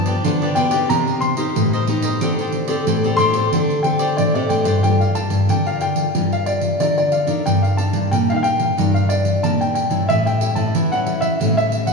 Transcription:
Already playing: G2 F3 B3 D4 A5
0.06 G4 B4 D5, pandeiro
0.24 D3 F3 B3 D4 F4 G4 B4 D5, pandeiro
0.42 G4 B4 D5, pandeiro
0.55 B2 F4 G4 B4 D5 G5, pandeiro
0.71 A#3 D#4 G4 B4 D5, pandeiro
0.89 C3 D#4 A#4 C5 D#5 A#5, pandeiro
1.07 pandeiro
1.21 C6, muted cavaquinho stroke, pandeiro
1.37 A#3 D#4 G4 A#4 C5 D#5, pandeiro
1.56 G2 A2, pandeiro
1.73 A#4 C5 D#5, pandeiro
1.87 A#3 D#4 G4 A#4 C5 D#5, pandeiro
2.02 A#4 C5 D#5, pandeiro
2.21 D3 C4 D4 G4 A4 C5 D5, pandeiro
2.39 G4 C5 D5, pandeiro
2.52 muted cavaquinho stroke, pandeiro
2.68 C4 G4 A4 C5 D5, pandeiro
2.86 A2 D4 G4 C5 D5, pandeiro
3.04 C4 G4 A4 C5 D5, pandeiro
3.17 A2 D4 G4 C5 C6, pandeiro
3.21 D5
3.33 C4 G4 A4 C5 D5, pandeiro
3.52 D3 C4 D4 G4 A4 C5 D5, pandeiro
3.70 pandeiro
3.83 C4 G4 A4 G5, muted cavaquinho stroke, pandeiro
3.99 G4 C5 D5, pandeiro
4.17 A2 D3 D5, pandeiro
4.34 C3 C4 G4 A4 C5 D5, pandeiro
4.49 A2 D4 G4 C5 D5 G5, pandeiro
4.64 G2 G4 C5 D5, pandeiro
4.83 G2 G3 D4 F4 A#4 G5, pandeiro
5.00 F5, pandeiro
5.15 D4 F4 A#4 A5, pandeiro
5.30 G2, pandeiro
5.49 D3 G5, pandeiro
5.66 D4 F4 A#4 F5, pandeiro
5.81 G5, pandeiro
5.96 pandeiro
6.15 G2 G3 D4 F4 A#4, pandeiro
6.32 F5, pandeiro
6.46 D5, pandeiro
6.61 pandeiro
6.80 D3 D4 F4 A#4 D5, pandeiro
6.98 D5, pandeiro
7.12 F5, pandeiro
7.27 D3 D4 D#4 A#4, pandeiro
7.46 G2 G3 G5, pandeiro
7.63 F5, pandeiro
7.77 D4 D#4 A#4 A5, pandeiro
7.93 G2, pandeiro
8.11 A#2 G3 G5, pandeiro
8.30 D4 D#4 A#4 F5 G5, pandeiro
8.36 F5
8.43 G5, pandeiro
8.60 pandeiro
8.78 G2 G3 D4 D#4 A#4, pandeiro
8.94 F5, pandeiro
9.09 D5, pandeiro
9.25 pandeiro
9.43 A#2 G3 D4 D#4 A#4 A5, pandeiro
9.61 G5, pandeiro
9.75 G5, pandeiro
9.90 G2 G3 C#4 E4, pandeiro
10.09 A2 E5, pandeiro
10.26 G5, pandeiro
10.41 G3 C#4 E4, pandeiro
10.55 A2 A5, pandeiro
10.75 E3, pandeiro
10.92 G3 C#4 E4 F#5, pandeiro
11.07 pandeiro
11.21 E5, pandeiro
11.40 A2 G3 C#4 E4, pandeiro
11.57 E5, pandeiro
11.72 pandeiro
11.87 F#5, pandeiro

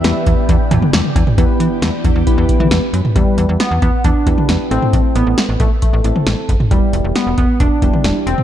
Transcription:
Already playing: E3 B3 D4 G4 E5
0.04 E2 B3 E4 G4 B4, snare, closed hi-hat
0.26 E2, kick, closed hi-hat
0.49 E2, kick, closed hi-hat
0.71 E2, closed hi-hat, mid tom, cowbell
0.82 mid tom
0.93 E2, snare, closed hi-hat
1.04 mid tom
1.16 E2, kick, closed hi-hat, cowbell
1.27 mid tom
1.38 E2 E3 B3 D4 E4 G4 B4, kick, closed hi-hat
1.60 E3, closed hi-hat
1.82 E2, snare, closed hi-hat
2.04 E2, kick, closed hi-hat
2.16 E2
2.27 B3 E4 G4 B4, kick, closed hi-hat
2.38 E2
2.49 kick, closed hi-hat
2.60 E3, mid tom
2.71 E2, snare, closed hi-hat
2.93 F#2, closed hi-hat
3.05 mid tom
3.16 E2 G3 B3 E4 G4 B4, kick, closed hi-hat
3.38 E2, closed hi-hat
3.49 E2
3.60 B3, snare, closed hi-hat
3.71 E2
3.82 E2 B3, kick, closed hi-hat
4.04 E2 D4, kick, closed hi-hat
4.27 E2 B3 E4 G4 B4, kick, closed hi-hat
4.38 mid tom
4.49 E2, snare, closed hi-hat
4.71 A1 A3 C4 E4 A4, closed hi-hat
4.82 mid tom
4.93 A1, kick, closed hi-hat
5.15 A1 B3, closed hi-hat
5.27 A1
5.38 snare, closed hi-hat
5.49 A1
5.60 A1 A3, kick, closed hi-hat
5.82 A3, kick, closed hi-hat
5.93 A1
6.04 A1 A3 C4 E4 A4, closed hi-hat
6.16 mid tom
6.27 A1, snare, closed hi-hat
6.49 F#1, kick, closed hi-hat
6.60 mid tom
6.71 E1 G3 B3 E4 G4, kick, closed hi-hat
6.93 E1, closed hi-hat
7.04 E1
7.15 B3, snare, closed hi-hat
7.27 E1
7.38 E1 B3, kick, closed hi-hat
7.60 E1 D4, kick, closed hi-hat
7.82 E1 G3 B3 E4 G4, kick, closed hi-hat
7.93 mid tom
8.04 E1, snare, closed hi-hat
8.27 E1 C4, closed hi-hat
8.38 mid tom

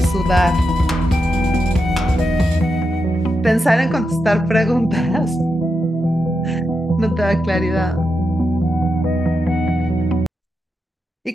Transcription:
0.04 E1 E2 E3 B3 D#4 B5, kick, closed hi-hat
0.25 E2 E3, closed hi-hat
0.37 E1, kick, closed hi-hat
0.47 E3 B3, closed hi-hat
0.54 closed hi-hat
0.58 E1, kick, closed hi-hat
0.68 E3 D#4, closed hi-hat
0.75 closed hi-hat
0.80 E1, kick, closed hi-hat
0.90 E2 E3, clap, closed hi-hat
1.01 B1, closed hi-hat
1.11 E1 E2 E3 G5, kick, closed hi-hat
1.22 closed hi-hat
1.33 F#3, closed hi-hat
1.44 closed hi-hat
1.54 F#3 B3, closed hi-hat
1.60 closed hi-hat
1.65 closed hi-hat
1.70 closed hi-hat
1.75 E1 E2 E3 F#5, kick, closed hi-hat
1.96 E2 E3, clap, closed hi-hat
2.08 E1, kick, closed hi-hat
2.18 E3 B3 D#5, closed hi-hat
2.40 E2 E3 D#4, kick, open hi-hat
2.51 closed hi-hat
2.61 E2 E3 F#5
2.82 E2 E3
3.04 F#3
3.25 F#3 B3
3.46 E2 B2 E3 G3 B5
3.68 E3
3.90 E3 E4
4.11 E3 E5
4.32 E3
4.54 E3 G5
4.75 B3
4.97 B3
5.18 E3 F#5
5.40 E3
5.61 E3 E4 E5
5.83 E3 E5
6.04 E3 G5
6.25 E3
6.47 B3
6.68 B3 E5
6.90 E2 E3 D#4 B5
7.11 E2 E3
7.32 E3 B3
7.54 E3 D#4
7.75 E2 E3
7.97 E2 E3 G5
8.18 F#3
8.39 F#3 B3
8.61 E2 E3 F#5
8.82 E2 E3
9.04 E3 B3 D#5
9.25 E3 D#4
9.47 E2 E3 F#5
9.68 E2 E3
9.90 F#3
10.11 F#3 B3

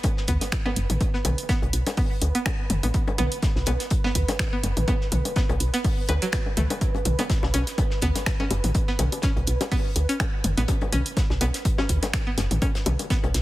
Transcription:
Already playing: B4
0.03 kick, closed hi-hat, low bongo
0.17 snare
0.28 D2 B3, kick, closed hi-hat
0.41 snare, closed hi-hat, low bongo
0.52 finger snap, kick, snare, closed hi-hat
0.66 B3, low bongo
0.76 F#1, closed hi-hat
0.90 A1, closed hi-hat, mid tom
1.01 kick, closed hi-hat, low bongo
1.14 B3, snare
1.25 B1, closed hi-hat, mid tom, low bongo
1.38 closed hi-hat
1.49 B3, kick, snare, closed hi-hat
1.62 B1, closed hi-hat, low bongo
1.73 B1, closed hi-hat
1.87 snare, closed hi-hat, low bongo
1.97 B3, kick, closed hi-hat, open hi-hat
2.21 D2, closed hi-hat, low bongo
2.35 B3, closed hi-hat
2.46 finger snap, kick, closed hi-hat, low bongo
2.70 F#1, closed hi-hat, mid tom
2.83 A1 B3, closed hi-hat, low bongo
2.94 kick, closed hi-hat
3.08 closed hi-hat, low bongo
3.18 B1 B3, closed hi-hat, mid tom
3.32 closed hi-hat
3.42 kick, snare, closed hi-hat, low bongo
3.56 B1, snare
3.66 B1 B3, closed hi-hat, low bongo
3.80 snare, closed hi-hat
3.90 kick, closed hi-hat
4.04 B3, snare, low bongo
4.15 D2, kick, closed hi-hat
4.28 snare, closed hi-hat, low bongo
4.39 finger snap, kick, snare, closed hi-hat
4.53 B3
4.63 F#1, closed hi-hat, low bongo
4.77 A1, closed hi-hat, mid tom
4.88 B3, kick, closed hi-hat, low bongo
5.01 snare
5.12 B1, closed hi-hat, mid tom
5.25 closed hi-hat, low bongo
5.36 B3, kick, snare, closed hi-hat
5.49 B1, closed hi-hat, low bongo
5.60 B1, closed hi-hat
5.73 B3, snare, closed hi-hat
5.84 kick, closed hi-hat, open hi-hat, low bongo
6.07 D2 B4, closed hi-hat, low bongo
6.22 F#3, closed hi-hat
6.32 finger snap, kick, snare, closed hi-hat
6.46 low bongo
6.57 C#2 A3, closed hi-hat, mid tom
6.70 closed hi-hat, low bongo
6.81 kick, closed hi-hat
6.95 closed hi-hat, high bongo, low bongo
7.05 B1, closed hi-hat, mid tom
7.19 B3, closed hi-hat, low bongo
7.30 kick, snare, closed hi-hat
7.43 B1, snare, high bongo
7.54 B1 C#4, closed hi-hat, low bongo
7.67 snare, closed hi-hat
7.78 kick, closed hi-hat, low bongo
7.90 snare
8.02 D2 B3, kick, closed hi-hat, high bongo
8.16 snare, closed hi-hat, low bongo
8.26 finger snap, kick, snare, closed hi-hat
8.40 C#4, low bongo
8.51 F#1, closed hi-hat, high bongo
8.64 A1, closed hi-hat, mid tom
8.75 kick, closed hi-hat, low bongo
8.88 B3, snare
8.99 B1, closed hi-hat, mid tom, low bongo
9.12 closed hi-hat, high bongo
9.22 C#4, kick, snare, closed hi-hat
9.37 B1, closed hi-hat, low bongo
9.47 B1, closed hi-hat
9.61 snare, closed hi-hat, high bongo, low bongo
9.72 B3, kick, closed hi-hat, open hi-hat
9.96 D2, closed hi-hat, low bongo
10.09 C#4, closed hi-hat
10.20 finger snap, kick, closed hi-hat, high bongo, low bongo
10.44 F#1, closed hi-hat, mid tom
10.57 A1 B3, closed hi-hat, low bongo
10.68 kick, closed hi-hat, high bongo
10.81 closed hi-hat, low bongo
10.93 B1 C#4, closed hi-hat, mid tom
11.06 closed hi-hat
11.17 kick, snare, closed hi-hat, low bongo
11.30 B1, snare, high bongo
11.41 B1 B3, closed hi-hat, low bongo
11.54 snare, closed hi-hat
11.65 kick, closed hi-hat
11.78 C#4, snare, high bongo, low bongo
11.89 D2, kick, closed hi-hat
12.03 snare, closed hi-hat, low bongo
12.13 finger snap, kick, snare, closed hi-hat
12.27 B3
12.38 F#1, snare, closed hi-hat, high bongo, low bongo
12.51 A1, closed hi-hat, mid tom
12.62 C#4, kick, closed hi-hat, low bongo
12.75 snare, closed hi-hat
12.86 B1, closed hi-hat, mid tom, high bongo
12.99 closed hi-hat, low bongo
13.10 B3, kick, snare, closed hi-hat
13.24 B1, closed hi-hat, low bongo
13.34 B1, snare, closed hi-hat

